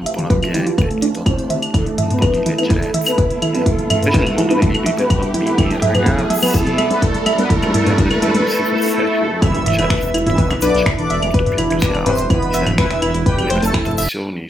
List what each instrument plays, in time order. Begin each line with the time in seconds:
Already playing: ambient pad A3 G4 F5 A5, riser
0.06 synth arpeggio sound E5, closed hi-hat
0.19 closed hi-hat, mid tom
0.30 analog polysynth F3 F4, synth arpeggio sound B4, kick, closed hi-hat
0.43 closed hi-hat, claves
0.54 analog polysynth G3 G4, synth arpeggio sound E4, closed hi-hat, mid tom
0.66 synth arpeggio sound F4, closed hi-hat
0.78 analog polysynth A3 A4, synth arpeggio sound B4, kick, closed hi-hat, mid tom, claves
0.91 closed hi-hat
1.02 synth arpeggio sound D4, closed hi-hat
1.15 closed hi-hat
1.26 analog polysynth C4 C5, synth arpeggio sound E4, kick, closed hi-hat, claves
1.38 closed hi-hat
1.50 synth arpeggio sound E5, closed hi-hat, mid tom
1.62 closed hi-hat, claves
1.74 analog polysynth A3 A4, synth arpeggio sound E4, kick, closed hi-hat, mid tom, claves
1.86 closed hi-hat
1.98 synth arpeggio sound E5, closed hi-hat, mid tom
2.10 analog polysynth B3 B4, closed hi-hat, mid tom
2.17 ambient pad A4
2.22 synth arpeggio sound B4, ambient pad E5, kick, closed hi-hat, mid tom, claves
2.34 closed hi-hat
2.46 synth arpeggio sound E4, closed hi-hat, mid tom
2.58 analog polysynth B3 B4, synth arpeggio sound E4, closed hi-hat, claves
2.70 analog polysynth A3 A4, synth arpeggio sound E4, kick, closed hi-hat, mid tom
2.82 closed hi-hat
2.94 synth arpeggio sound E5, closed hi-hat, mid tom
3.06 analog polysynth B3 B4, closed hi-hat, claves
3.18 synth arpeggio sound B4, kick, closed hi-hat, mid tom
3.30 closed hi-hat
3.42 synth arpeggio sound E4, closed hi-hat, mid tom, claves
3.54 analog polysynth B3 B4, synth arpeggio sound E4, closed hi-hat
3.66 analog polysynth A3 A4, synth arpeggio sound E4, kick, closed hi-hat, mid tom
3.79 closed hi-hat
3.90 synth arpeggio sound E5, closed hi-hat, mid tom, claves
4.02 analog polysynth B3 B4, closed hi-hat, mid tom
4.14 synth arpeggio sound B4, kick, closed hi-hat, mid tom
4.26 closed hi-hat, claves
4.38 synth arpeggio sound E4, closed hi-hat, mid tom
4.50 analog polysynth B3 B4, synth arpeggio sound E4, closed hi-hat
4.62 analog polysynth A3 A4, synth arpeggio sound E4, kick, closed hi-hat, mid tom
4.74 closed hi-hat, claves
4.86 synth arpeggio sound E5, closed hi-hat, mid tom
4.98 analog polysynth B3 B4, closed hi-hat
5.10 synth arpeggio sound B4, kick, closed hi-hat, mid tom, claves
5.23 closed hi-hat
5.34 synth arpeggio sound E4, closed hi-hat, mid tom
5.46 analog polysynth B3 B4, synth arpeggio sound E4, closed hi-hat
5.58 analog polysynth A3 A4, ambient pad B3, synth arpeggio sound E4, kick, closed hi-hat, mid tom, claves
5.71 closed hi-hat, mid tom
5.82 synth arpeggio sound E5, closed hi-hat, mid tom
5.87 ambient pad G4
5.94 analog polysynth B3 B4, closed hi-hat, mid tom, claves
6.06 analog polysynth A3 A4, synth arpeggio sound E4, kick, closed hi-hat, mid tom
6.18 closed hi-hat, mid tom
6.30 synth arpeggio sound E5, closed hi-hat, mid tom
6.42 analog polysynth B3 B4, ambient pad D5 B5, closed hi-hat, mid tom, claves
6.54 analog polysynth A3 A4, synth arpeggio sound E4, kick, closed hi-hat, mid tom
6.67 closed hi-hat, mid tom
6.78 synth arpeggio sound E5, closed hi-hat, mid tom, claves
6.91 analog polysynth B3 B4, closed hi-hat, mid tom
7.02 analog polysynth A3 A4, synth arpeggio sound E4, kick, closed hi-hat, mid tom
7.14 closed hi-hat, mid tom
7.26 synth arpeggio sound E5, closed hi-hat, mid tom, claves
7.38 analog polysynth B3 B4, closed hi-hat, mid tom
7.50 analog polysynth A3 A4, synth arpeggio sound E4, kick, closed hi-hat, mid tom
7.56 mid tom
7.62 closed hi-hat, mid tom, claves
7.68 mid tom
7.74 analog polysynth A3 A4, synth arpeggio sound E4, closed hi-hat, mid tom
7.80 mid tom
7.86 closed hi-hat, mid tom
7.92 mid tom
7.98 analog polysynth A3 A4, synth arpeggio sound E4, kick, closed hi-hat, mid tom
8.04 mid tom
8.11 closed hi-hat, mid tom, claves
8.16 mid tom
8.22 analog polysynth A3 A4, synth arpeggio sound E4, closed hi-hat, mid tom
8.28 mid tom
8.35 closed hi-hat, mid tom
8.40 mid tom
8.46 analog polysynth A3 A4, swell
8.70 analog polysynth A3 A4
8.94 analog polysynth A3 A4
9.18 analog polysynth A3 A4
9.42 analog polysynth E3 E4, ambient pad D4, synth arpeggio sound E4, digital synth lead E5, kick, closed hi-hat, impact, claves
9.54 detuned saw bass E1, closed hi-hat
9.66 detuned saw bass E1, synth arpeggio sound E5, closed hi-hat, mid tom
9.78 detuned saw bass E1, analog polysynth E3 E4, digital synth lead E5, closed hi-hat, claves
9.90 synth arpeggio sound B4, finger snap, kick, closed hi-hat
10.02 detuned saw bass E1, closed hi-hat
10.14 detuned saw bass E1, synth arpeggio sound E4, closed hi-hat, claves
10.26 detuned saw bass E1, analog polysynth E3 E4, synth arpeggio sound E4, digital synth lead E5, closed hi-hat, mid tom
10.32 ambient pad E5
10.38 synth arpeggio sound B4, kick, closed hi-hat
10.50 detuned saw bass B1, finger snap, closed hi-hat, claves
10.62 detuned saw bass B1, analog polysynth D3 D4, synth arpeggio sound B4, digital synth lead D5, closed hi-hat
10.74 detuned saw bass B1, closed hi-hat
10.86 synth arpeggio sound E4, finger snap, kick, closed hi-hat, mid tom, claves
10.98 detuned saw bass E1, analog polysynth D3 D4, digital synth lead D5, closed hi-hat
11.10 detuned saw bass E1, synth arpeggio sound E5, closed hi-hat
11.22 detuned saw bass E1, closed hi-hat, claves
11.34 synth arpeggio sound B4, kick, closed hi-hat
11.46 detuned saw bass E1, closed hi-hat, mid tom
11.58 detuned saw bass E1, synth arpeggio sound E4, closed hi-hat, claves
11.70 detuned saw bass E1, synth arpeggio sound E4, closed hi-hat
11.82 analog polysynth D3 D4, synth arpeggio sound B4, digital synth lead D5, finger snap, kick, closed hi-hat
11.94 detuned saw bass E1, closed hi-hat, claves
12.06 detuned saw bass E1, analog polysynth C3 C4, synth arpeggio sound B4, digital synth lead C5, closed hi-hat, mid tom
12.18 detuned saw bass E1, closed hi-hat
12.30 analog polysynth B2 B3, synth arpeggio sound E4, digital synth lead B4, kick, closed hi-hat, claves
12.42 detuned saw bass E1, closed hi-hat
12.54 detuned saw bass E1, synth arpeggio sound E5, closed hi-hat
12.66 detuned saw bass E1, closed hi-hat, mid tom, claves
12.78 analog polysynth E3 E4, synth arpeggio sound B4, digital synth lead E5, finger snap, kick, closed hi-hat
12.90 detuned saw bass E1, finger snap, closed hi-hat
13.02 detuned saw bass E1, synth arpeggio sound E4, closed hi-hat, claves
13.14 detuned saw bass E1, synth arpeggio sound E4, closed hi-hat
13.26 analog polysynth G3 G4, ambient pad A3, synth arpeggio sound B4, digital synth lead G5, kick, closed hi-hat, mid tom
13.38 detuned saw bass F1, closed hi-hat, claves
13.50 detuned saw bass F1, synth arpeggio sound C5, closed hi-hat
13.62 detuned saw bass F1, analog polysynth A3 A4, digital synth lead A5, closed hi-hat
13.74 synth arpeggio sound E4, finger snap, kick, closed hi-hat, claves
13.86 detuned saw bass F1, closed hi-hat, mid tom
13.98 detuned saw bass F1, synth arpeggio sound E5, closed hi-hat